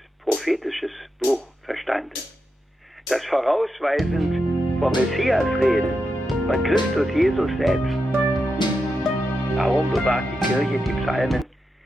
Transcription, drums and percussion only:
0.31 closed hi-hat medium
1.24 closed hi-hat soft
2.15 closed hi-hat soft
3.07 closed hi-hat soft
3.99 kick medium
3.99 floor tom loud
4.69 floor tom medium
4.93 snare medium
5.38 floor tom medium
5.84 floor tom medium
6.30 kick medium
6.52 floor tom medium
6.76 snare medium
7.22 floor tom medium
7.44 floor tom medium
7.67 kick loud
7.67 floor tom loud
8.36 floor tom medium
8.60 snare loud
9.05 floor tom medium
9.50 floor tom medium
9.96 kick medium
10.18 floor tom medium
10.42 snare medium
10.86 kick medium
10.86 floor tom medium
11.09 floor tom medium
11.31 kick loud
11.31 floor tom loud

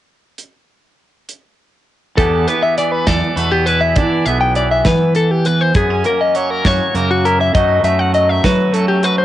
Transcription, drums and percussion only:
0.38 closed hi-hat medium
1.29 closed hi-hat medium
2.18 kick loud
2.18 closed hi-hat medium
2.47 closed hi-hat medium
2.77 closed hi-hat medium
3.07 kick medium
3.07 snare loud
3.07 closed hi-hat medium
3.37 closed hi-hat medium
3.67 closed hi-hat medium
3.96 kick loud
3.96 closed hi-hat medium
4.26 closed hi-hat medium
4.55 closed hi-hat medium
4.85 kick medium
4.85 snare loud
4.85 closed hi-hat medium
5.15 closed hi-hat medium
5.45 closed hi-hat medium
5.75 kick medium
5.75 closed hi-hat medium
6.04 closed hi-hat soft
6.35 closed hi-hat medium
6.65 kick medium
6.65 snare loud
6.65 closed hi-hat medium
6.95 closed hi-hat medium
7.25 closed hi-hat medium
7.54 kick medium
7.54 closed hi-hat medium
7.84 closed hi-hat medium
8.14 closed hi-hat medium
8.44 kick medium
8.44 snare loud
8.44 closed hi-hat medium
8.74 closed hi-hat medium
9.03 closed hi-hat medium

